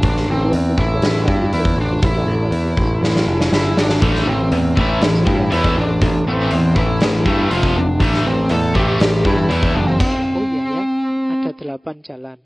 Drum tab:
CC |----------------|----------------|----------------|----------------|
HH |o---o---o---o---|o---o-----------|o---o---o---o---|o---o---o---o---|
SD |-o------o-------|--------oo-oo-oo|-o------o-------|--------o-------|
BD |o-----o---o--o--|o-----o---------|o-----o---o--o--|o-----o---o--o--|

CC |----------------|x---------------|
HH |o---o---o---o---|----------------|
SD |-o------o-------|----------------|
BD |o-----o---o--o--|o---------------|